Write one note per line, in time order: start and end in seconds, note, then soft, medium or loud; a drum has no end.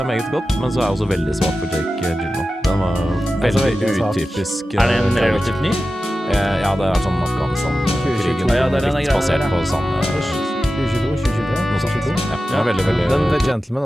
0.00 0.46 A3 medium
0.00 0.46 C#4 medium
0.00 0.46 D#4 medium
0.00 0.23 F#4 loud
0.00 0.20 F#5 medium
0.19 0.36 D#4 medium
0.19 0.77 G#5 medium
0.19 closed hi-hat medium
0.49 1.58 A1 medium
0.49 0.90 G#3 medium
0.49 0.90 B3 soft
0.49 0.91 C#4 medium
0.49 2.61 E4 loud
0.49 0.83 E4 loud
0.49 kick medium
0.49 closed hi-hat medium
0.80 snare soft
0.80 closed hi-hat medium
1.11 1.44 F#4 medium
1.11 closed hi-hat medium
1.41 1.74 F#5 loud
1.41 snare loud
1.41 closed hi-hat medium
1.72 2.00 G#3 soft
1.72 2.00 B3 soft
1.72 2.00 C#4 medium
1.72 1.89 F#4 medium
1.72 1.87 E5 loud
1.72 snare soft
1.72 closed hi-hat medium
1.88 2.04 F5 loud
2.03 2.36 E4 medium
2.03 2.19 F#5 loud
2.03 closed hi-hat medium
2.19 2.35 G5 loud
2.34 2.50 G#5 loud
2.34 closed hi-hat medium
2.49 2.56 F#5 loud
2.64 3.73 G#1 loud
2.64 4.75 F#3 medium
2.64 4.76 G#3 medium
2.64 2.81 D4 loud
2.64 4.76 D4 medium
2.64 4.45 E4 medium
2.64 2.96 E5 loud
2.64 kick loud
2.64 closed hi-hat medium
2.95 3.29 C#4 medium
2.95 3.12 D5 medium
2.95 closed hi-hat medium
3.11 3.27 C#5 medium
3.26 3.40 E5 medium
3.26 closed hi-hat medium
3.57 3.74 D4 medium
3.57 3.89 C#5 medium
3.57 snare loud
3.57 closed hi-hat medium
3.87 4.21 C#4 medium
3.87 4.02 D5 medium
3.87 closed hi-hat medium
4.03 4.35 C#5 medium
4.18 closed hi-hat medium
4.34 4.63 B4 medium
4.49 4.66 D4 medium
4.49 closed hi-hat soft
4.79 5.88 F#1 medium
4.79 6.91 A3 medium
4.79 5.74 C#4 medium
4.79 5.13 F#4 medium
4.79 kick medium
4.79 crash medium
5.09 5.53 E3 medium
5.09 5.54 A3 medium
5.09 5.54 C#4 medium
5.09 5.53 G#4 medium
5.09 closed hi-hat soft
5.41 5.75 F#4 medium
5.41 closed hi-hat soft
5.72 6.34 F#4 medium
5.72 snare loud
5.72 closed hi-hat medium
6.01 6.88 E3 medium
6.01 6.89 A3 medium
6.01 6.89 C#4 medium
6.01 6.36 E4 medium
6.01 6.89 G#4 medium
6.01 snare soft
6.01 closed hi-hat medium
6.32 6.95 F#1 medium
6.32 6.79 E4 medium
6.32 kick medium
6.32 closed hi-hat medium
6.64 6.97 E4 medium
6.64 closed hi-hat medium
6.94 8.03 B1 medium
6.94 8.79 B3 loud
6.94 7.57 F#4 medium
6.94 kick medium
6.94 closed hi-hat medium
7.26 7.42 D#4 medium
7.26 closed hi-hat medium
7.55 7.78 F#3 medium
7.55 7.78 A3 soft
7.55 7.90 C#4 medium
7.55 7.78 C#4 medium
7.55 7.79 D#4 medium
7.55 7.87 G#4 medium
7.55 snare soft
7.55 closed hi-hat medium
7.86 8.47 F#4 medium
7.86 snare loud
7.86 closed hi-hat medium
8.17 9.04 F#3 medium
8.17 9.04 A3 medium
8.17 9.04 C#4 medium
8.17 8.34 D#4 medium
8.17 9.05 F#4 medium
8.17 closed hi-hat medium
8.47 9.03 B1 medium
8.47 8.80 D#4 medium
8.47 8.65 F#4 medium
8.47 kick medium
8.47 snare soft
8.47 closed hi-hat medium
8.79 8.96 D#4 medium
8.79 closed hi-hat medium
9.09 10.18 F#1 medium
9.09 11.27 C#4 loud
9.09 9.72 E4 medium
9.09 9.43 F#4 loud
9.09 kick medium
9.09 closed hi-hat medium
9.40 9.84 G#3 medium
9.40 9.84 A3 medium
9.40 9.84 C#4 medium
9.40 9.84 E4 medium
9.40 closed hi-hat soft
9.70 10.03 F#4 medium
9.70 10.05 F#4 medium
9.70 closed hi-hat medium
10.01 10.34 G#4 medium
10.01 snare loud
10.01 closed hi-hat medium
10.32 10.76 G#3 medium
10.32 10.76 A3 medium
10.32 10.76 C#4 medium
10.32 10.66 E4 medium
10.32 10.64 F#4 medium
10.32 10.76 F#4 medium
10.32 closed hi-hat medium
10.63 11.25 F#1 medium
10.63 11.09 E4 medium
10.63 kick medium
10.63 closed hi-hat medium
10.95 11.28 E4 medium
10.95 closed hi-hat medium
11.24 12.33 G#1 medium
11.24 11.68 G#3 medium
11.24 11.68 B3 medium
11.24 13.10 B3 medium
11.24 12.17 D4 medium
11.24 11.69 D4 medium
11.24 11.69 F#4 medium
11.24 kick loud
11.24 closed hi-hat medium
11.56 11.72 D4 medium
11.56 closed hi-hat medium
11.86 12.20 C#5 medium
11.86 closed hi-hat medium
12.16 13.03 G#3 medium
12.16 13.03 B3 medium
12.16 13.04 D4 medium
12.16 12.79 F#4 medium
12.16 13.04 G#4 medium
12.16 snare medium
12.16 closed hi-hat medium
12.48 12.65 D4 medium
12.48 closed hi-hat medium
12.78 13.33 G#1 medium
12.78 13.09 E4 medium
12.78 12.96 F#4 medium
12.78 closed hi-hat medium
13.08 13.26 E4 medium
13.08 13.52 F#4 loud
13.08 closed hi-hat medium
13.39 13.52 F#1 medium
13.39 13.52 A3 medium
13.39 13.52 A3 loud
13.39 13.52 C#4 medium
13.39 13.52 E4 medium
13.39 13.52 F#4 medium
13.39 13.52 G#4 medium
13.39 kick loud
13.39 closed hi-hat medium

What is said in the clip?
jeg meget godt, men så er jeg også veldig svak for Jake Gyllenhaal. Den var veldig, veldig utypisk. Er det eh, en relativt ny? Eh, ja, det er sånn Afghanistan-krigen. Ja, er litt basert der, ja. på sanne Ish. 2022, 2023, 2022. Ja, den var veldig, veldig Den The kul. Gentleman